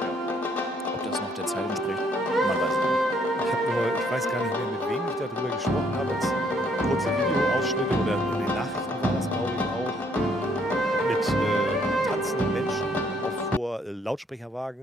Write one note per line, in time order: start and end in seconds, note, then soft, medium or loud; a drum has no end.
0.00 0.23 F3 medium
0.00 0.24 C4 medium
0.00 0.86 F4 medium
0.28 0.41 F3 medium
0.28 0.41 C4 medium
0.42 0.55 F3 medium
0.42 0.56 C4 medium
0.56 0.80 F3 loud
0.56 0.81 C4 loud
0.85 0.97 F3 medium
0.85 0.98 C4 medium
0.99 1.11 F3 medium
0.99 1.12 C4 medium
1.13 1.36 G3 loud
1.13 1.37 D4 loud
1.41 1.53 G3 medium
1.41 1.55 D4 medium
1.41 1.70 F4 medium
1.56 1.68 G3 medium
1.56 1.69 D4 medium
1.70 1.93 G3 medium
1.70 1.94 D4 medium
1.70 2.16 G4 medium
1.98 2.10 G3 medium
1.98 2.11 D4 medium
2.12 2.24 G3 medium
2.12 2.25 D4 medium
2.12 2.28 A#4 medium
2.26 2.49 C3 medium
2.26 2.50 G3 medium
2.31 2.55 C5 medium
2.54 2.66 C3 medium
2.54 2.67 G3 medium
2.54 3.14 C5 medium
2.68 2.80 C3 medium
2.68 2.81 G3 medium
2.82 3.06 C3 medium
2.82 3.07 G3 medium
3.10 3.23 C3 medium
3.10 3.24 G3 medium
3.10 3.41 A#4 medium
3.25 3.37 C3 medium
3.25 3.38 G3 medium
3.39 3.62 A#3 medium
3.39 3.64 F4 medium
3.39 3.73 A#4 medium
3.68 3.80 A#3 medium
3.68 3.81 F4 medium
3.68 3.86 C5 medium
3.81 3.93 A#3 medium
3.81 3.94 F4 medium
3.81 4.00 A#4 medium
3.95 4.19 A#3 medium
3.95 4.20 F4 medium
3.95 4.42 C5 medium
4.24 4.36 A#3 medium
4.24 4.37 F4 medium
4.38 4.50 A#3 medium
4.38 4.51 F4 medium
4.38 4.54 A#4 medium
4.52 4.75 G3 medium
4.52 4.76 D4 medium
4.57 5.36 G4 medium
4.80 4.92 G3 medium
4.80 4.93 D4 medium
4.94 5.06 G3 medium
4.94 5.07 D4 medium
5.08 5.31 G3 medium
5.08 5.32 D4 medium
5.36 5.48 G3 medium
5.36 5.49 D4 medium
5.50 5.62 G3 medium
5.50 5.63 D4 medium
5.65 5.88 C3 medium
5.65 5.89 G3 medium
5.65 5.93 F4 medium
5.65 frame drum medium
5.93 6.05 C3 medium
5.93 6.06 G3 medium
5.93 frame drum soft
5.97 6.11 G4 medium
6.07 6.19 C3 medium
6.07 6.20 G3 medium
6.07 6.24 A#4 medium
6.22 6.45 C3 medium
6.22 6.45 G3 loud
6.22 6.52 C5 medium
6.22 frame drum medium
6.50 6.62 C3 medium
6.50 6.63 G3 medium
6.50 6.59 A#4 medium
6.50 frame drum soft
6.57 6.68 C5 medium
6.64 6.75 C3 medium
6.64 6.76 G3 medium
6.64 6.75 A#4 medium
6.73 6.84 C5 medium
6.78 7.01 C3 medium
6.78 7.02 G3 medium
6.78 frame drum medium
6.83 7.08 A#4 medium
7.06 7.18 C3 medium
7.06 7.19 G3 medium
7.06 7.20 D5 medium
7.19 7.32 C3 medium
7.19 7.33 G3 medium
7.19 7.33 C5 medium
7.33 7.57 C3 medium
7.33 7.58 G3 medium
7.33 7.60 C5 medium
7.33 frame drum medium
7.61 7.74 C3 medium
7.61 7.75 G3 medium
7.61 7.75 G4 medium
7.61 frame drum soft
7.76 7.88 C3 medium
7.76 7.89 G3 medium
7.76 7.92 G4 medium
7.90 8.13 F3 medium
7.90 8.14 C4 medium
7.90 8.75 F4 medium
7.90 frame drum medium
8.18 8.30 F3 medium
8.18 8.31 C4 medium
8.18 frame drum soft
8.32 8.44 F3 medium
8.32 8.45 C4 medium
8.47 8.70 F3 medium
8.47 8.71 C4 loud
8.47 frame drum medium
8.75 8.86 F3 medium
8.75 8.88 C4 medium
8.75 frame drum soft
8.89 9.00 F3 medium
8.89 9.01 C4 medium
9.03 9.26 F3 loud
9.03 9.27 C4 loud
9.03 frame drum medium
9.31 9.43 F3 medium
9.31 9.44 C4 medium
9.45 9.57 F3 medium
9.45 9.58 C4 medium
9.58 9.81 F3 loud
9.58 9.82 C4 loud
9.58 frame drum medium
9.86 9.98 F3 medium
9.86 9.99 C4 medium
9.86 frame drum soft
10.00 10.12 F3 medium
10.00 10.13 C4 medium
10.14 10.37 D3 medium
10.14 10.38 A3 loud
10.14 10.44 F4 medium
10.14 frame drum medium
10.42 10.54 D3 medium
10.42 10.55 A3 medium
10.42 10.59 G4 medium
10.42 frame drum soft
10.56 10.68 D3 medium
10.56 10.69 A3 medium
10.56 10.72 A#4 medium
10.70 10.94 D3 medium
10.70 10.94 A3 loud
10.70 11.01 C5 medium
10.70 frame drum soft
10.99 11.10 D3 medium
10.99 11.12 A3 medium
10.99 11.25 A#4 medium
10.99 frame drum soft
11.13 11.25 D3 medium
11.13 11.26 A3 medium
11.26 11.50 D3 medium
11.26 11.51 A3 medium
11.26 11.70 C5 medium
11.26 frame drum medium
11.55 11.67 D3 medium
11.55 11.68 A3 medium
11.69 11.81 D3 medium
11.69 11.81 A3 medium
11.69 11.84 D5 medium
11.82 12.06 D3 medium
11.82 12.07 A3 medium
11.82 12.12 C5 medium
11.82 frame drum medium
12.10 12.23 D3 medium
12.10 12.24 A3 medium
12.10 13.57 G4 medium
12.10 frame drum soft
12.25 12.37 D3 medium
12.25 12.38 A3 medium
12.39 12.62 G3 medium
12.39 12.63 D4 medium
12.39 frame drum medium
12.67 12.79 G3 medium
12.67 12.80 D4 medium
12.67 frame drum soft
12.81 12.93 G3 medium
12.81 12.94 D4 medium
12.95 13.18 G3 loud
12.95 13.19 D4 loud
12.95 frame drum medium
13.23 13.35 G3 medium
13.23 13.36 D4 medium
13.23 frame drum soft
13.38 13.49 G3 medium
13.38 13.50 D4 medium
13.52 13.57 G3 loud
13.52 frame drum medium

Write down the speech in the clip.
Ja. Ob das noch der Zeit entspricht, man weiß es nicht. Ich habe nur, ich weiß gar nicht mehr, mit wem ich darüber gesprochen habe, als kurze Videoausschnitte oder in den Nachrichten war das, glaube ich, auch mit äh, tanzenden Menschen auf vor äh, Lautsprecherwagen.